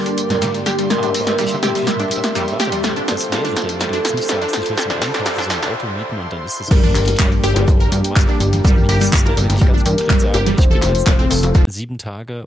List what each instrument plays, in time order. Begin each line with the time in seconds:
Already playing: analog synth pad G2 D3 A#3 G4 D5, soft synth lead A#4, synth texture C6, riser
0.06 synth pluck D4, closed hi-hat, tambourine
0.18 open hi-hat, tambourine, shaker
0.30 snare, closed hi-hat, tambourine
0.42 synth pluck G3, snare, closed hi-hat, tambourine, shaker
0.54 snare, closed hi-hat, tambourine
0.66 synth pluck G4, soft synth lead G4, snare, open hi-hat, tambourine, shaker
0.79 synth pluck G3, snare, closed hi-hat, tambourine
0.90 synth pluck G3, soft synth lead A#4, analog synth pad E5, snare, closed hi-hat, tambourine, shaker
1.03 synth pluck D4, closed hi-hat, tambourine
1.14 open hi-hat, tambourine
1.27 snare, closed hi-hat, tambourine
1.39 synth pluck G3, snare, closed hi-hat, tambourine, shaker
1.51 snare, closed hi-hat, tambourine
1.63 synth pluck G4, soft synth lead G4, snare, open hi-hat, tambourine, shaker
1.75 synth pluck G3, snare, closed hi-hat, tambourine
1.87 synth pluck G3, soft synth lead A#4, snare, closed hi-hat, tambourine, shaker
2.00 synth pluck D4, closed hi-hat, tambourine
2.11 open hi-hat, tambourine, shaker
2.24 snare, closed hi-hat, tambourine
2.35 synth pluck G3, snare, closed hi-hat, tambourine, shaker
2.48 snare, closed hi-hat, tambourine
2.60 synth pluck G4, soft synth lead G4, snare, open hi-hat, tambourine, shaker
2.72 synth pluck G3, snare, closed hi-hat, tambourine
2.84 analog synth pad F2 C3 A3 F4 C5, synth pluck G3, soft synth lead A4, snare, closed hi-hat, tambourine, shaker
2.96 synth pluck D4, closed hi-hat, tambourine
3.08 snare, open hi-hat, tambourine, shaker
3.21 closed hi-hat, tambourine
3.32 synth pluck G3, soft synth lead A4, snare, closed hi-hat, tambourine, shaker
3.45 synth pluck D4, closed hi-hat, tambourine
3.56 snare, open hi-hat, tambourine, shaker
3.69 closed hi-hat, tambourine
3.81 synth pluck G3, soft synth lead A4, snare, closed hi-hat, tambourine, shaker
3.93 synth pluck D4, closed hi-hat, tambourine
4.05 snare, open hi-hat, tambourine, shaker
4.17 closed hi-hat, tambourine
4.29 synth pluck G3, soft synth lead A4, snare, closed hi-hat, tambourine, shaker
4.42 synth pluck D4, snare, closed hi-hat, tambourine
4.53 snare, open hi-hat, tambourine, shaker
4.66 snare, closed hi-hat, tambourine
4.77 analog synth pad D2 D3 F3 E4, synth pluck G3, soft synth lead A4, snare, closed hi-hat, tambourine, shaker
4.90 synth pluck D4, snare, closed hi-hat, tambourine
5.02 synth pluck G3, soft synth lead A4, snare, open hi-hat, tambourine
5.14 synth pluck D4, snare, closed hi-hat, tambourine
5.26 synth pluck G3, soft synth lead A4, snare, closed hi-hat, tambourine, shaker
5.38 synth pluck D4, snare, closed hi-hat, tambourine
5.50 synth pluck G3, soft synth lead A4, snare, open hi-hat, tambourine, shaker
5.63 synth pluck D4, snare, closed hi-hat, tambourine
6.71 analog synth bass G1, synth pluck G3, analog synth pad A#3 D4 G4, soft synth lead A#4, kick, closed hi-hat, crash, tambourine, cowbell, shaker
6.83 synth pluck D4, tambourine, high bongo, high conga
6.95 analog synth bass G1, clap, open hi-hat, tambourine, shaker
7.07 closed hi-hat, tambourine, high bongo
7.19 analog synth bass G1, synth pluck G3, kick, snare, clap, closed hi-hat, tambourine, shaker
7.32 closed hi-hat, tambourine, high bongo
7.44 analog synth bass G1, synth pluck G4, soft synth lead G4, snare, open hi-hat, tambourine, cowbell, shaker
7.56 analog synth bass G1, synth pluck G3, closed hi-hat, tambourine, high bongo
7.68 kick, closed hi-hat, tambourine, shaker
7.80 synth pluck A#4, closed hi-hat, tambourine
7.92 analog synth bass G2, soft synth lead G4, open hi-hat, tambourine, high bongo, shaker
8.04 closed hi-hat, tambourine
8.16 analog synth bass G1, synth pluck G3, kick, snare, clap, closed hi-hat, tambourine, high bongo, shaker
8.28 synth pluck D4, snare, tambourine, cowbell
8.39 analog synth bass G1, open hi-hat, tambourine, high bongo, shaker
8.53 snare, closed hi-hat, tambourine, high conga
8.64 analog synth bass G1, synth pluck G3, soft synth lead A#4, kick, closed hi-hat, tambourine, cowbell, high bongo, shaker
8.77 tambourine, high conga
8.89 analog synth bass G1, synth pluck G4, open hi-hat, tambourine
9.01 synth pluck G3, snare, closed hi-hat, tambourine, high bongo
9.13 analog synth bass G1, kick, snare, clap, closed hi-hat, tambourine, shaker
9.26 synth pluck A#4, snare, tambourine, high bongo
9.37 analog synth bass G1, open hi-hat, tambourine, cowbell, shaker
9.50 analog synth bass G1, snare, closed hi-hat, tambourine, high bongo
9.61 analog synth bass G1, synth pluck G3, kick, closed hi-hat, tambourine, shaker
9.74 synth pluck D4, tambourine, high bongo
9.85 analog synth bass G2, soft synth lead A#4, open hi-hat, tambourine, high conga, shaker
9.98 snare, closed hi-hat, tambourine
10.09 analog synth bass G1, synth pluck G3, kick, snare, clap, closed hi-hat, tambourine, high bongo, shaker
10.22 snare, tambourine, cowbell
10.34 analog synth bass G1, synth pluck G4, open hi-hat, tambourine, high bongo, shaker
10.46 synth pluck G3, snare, closed hi-hat, tambourine, high conga
10.57 analog synth bass F1, analog synth pad A3 C4 F4, soft synth lead C5, kick, closed hi-hat, tambourine, cowbell, high bongo, shaker
10.70 synth pluck A4, tambourine, high conga
10.82 analog synth bass F1, clap, open hi-hat, tambourine, high bongo, shaker
10.95 closed hi-hat, tambourine
11.06 analog synth bass F1, synth pluck F3, kick, snare, clap, closed hi-hat, tambourine, shaker
11.19 synth pluck C4, closed hi-hat, tambourine, high bongo
11.30 analog synth bass F1, soft synth lead A4, snare, open hi-hat, tambourine, cowbell, shaker
11.43 analog synth bass F1, closed hi-hat, tambourine, high bongo
11.55 synth pluck F3, kick, closed hi-hat, tambourine, shaker